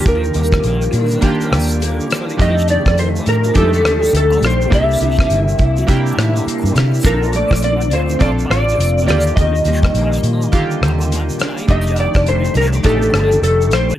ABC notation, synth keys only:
X:1
M:4/4
L:1/8
Q:"Swing 16ths" 1/4=103
K:Eblyd
V:1 name="Synth keys"
[B,DFG]2 z2 [B,DFG]3 z | [G,A,DEG]3 z [_A,=A,DEG]3 z | [B,D=EG]3 z [B,DEG]3 z | [CDFA]3 z [CDFA]3 [D,B,FG]- |
[D,B,FG]2 z2 [D,B,FG]3 z | [A,DEG]3 z [A,DEG]3 z |]